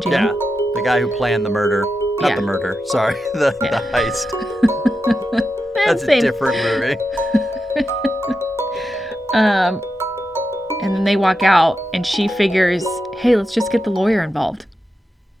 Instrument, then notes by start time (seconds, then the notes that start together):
music box
0.06 F#4 D#5 B5
0.23 G#4
0.41 C#5 D#5 A#5
0.59 G#4
0.76 D#5 B5
0.94 G#4
1.11 D#5
1.29 G#4
1.46 D#5
1.65 G#4
1.83 D#5 B5
2.01 G#4
2.18 F4 F5 C#6
2.36 B4
2.54 C#5
2.72 B4
2.90 C#5 F5 C#6
3.07 B4
3.25 C#5
3.43 B4
3.61 C#5 G#5 F6
3.79 B4
3.97 C#5 F#5 D#6
4.14 B4
4.33 F#4 F#5 C#6
4.50 A#4
4.68 C#5 D#5 B5
4.87 A#4
5.04 C#5 F#5 C#6
5.22 A#4
5.40 C#5
5.58 A#4
5.75 C#5
5.93 A#4
6.11 C#5
6.28 A#4
6.46 A#4 C#5 A#5
6.64 C#5
6.82 E5
7.00 C#5
7.17 C#5 E5 A#5
7.35 C#5
7.53 E5
7.70 C#5
7.88 E5 F#5 D#6
8.06 C#5
8.23 E5 C#6
8.41 C#5
8.59 B4 D#5 B5
8.76 B4
8.94 D#5
9.11 B4
9.29 D#5 B5
9.47 B4
9.65 D#5
9.83 B4
10.00 D#5 B5 E6
10.18 B4
10.35 C#5 D#5 A#5
10.53 B4
10.70 D#4 D#5 B5
10.88 B4
11.06 D#5
11.24 B4
11.41 D#5 B5
11.60 B4
11.77 D#5
11.96 F#5
12.14 E4 G#5
12.21 F#5
12.28 B4 G#5
12.32 B4
12.50 E5
12.68 B4
12.81 F#4 C#5
12.86 F#5 B5
13.60 C#5 A#5
13.96 G#5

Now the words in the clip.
jail? Yeah, the guy who planned the murder. Not Yeah. the murder. Sorry, the Yeah. the heist. That's a different movie. Um, and then they walk out, and she figures, hey, let's just get the lawyer involved.